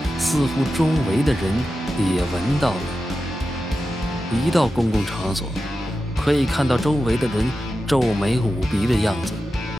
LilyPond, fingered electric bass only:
\new Staff \with { instrumentName = "Fingered electric bass" } { \clef bass \time 4/4 \key a \minor \tempo 4 = 98 e,,8 b,,8 e,,8 e,8 e,,4 g,,8 f,,8 | f,,8 f,,8 f,,8 f,,8 a,,8 a,,8 f,,8 f,,8 | a,,8 a,,8 g,,8 a,,8 d,8 e,8 a,,8 a,,8 | a,,8 a,,8 g,,8 a,,8 d,8 e,8 a,,8 a,,8 | }